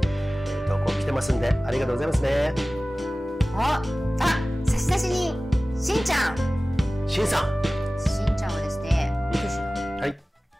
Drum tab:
CC |x---------------|----------------|----------------|
HH |--x-x-x-x-x-x-x-|x-x-x-x-x-x-x-x-|x-x-x-x-x-x-x-x-|
SD |----o-------o---|----o-------o---|----o-------o---|
BD |o-----oo--o-----|o-----oo--o-----|o-----oo--o-----|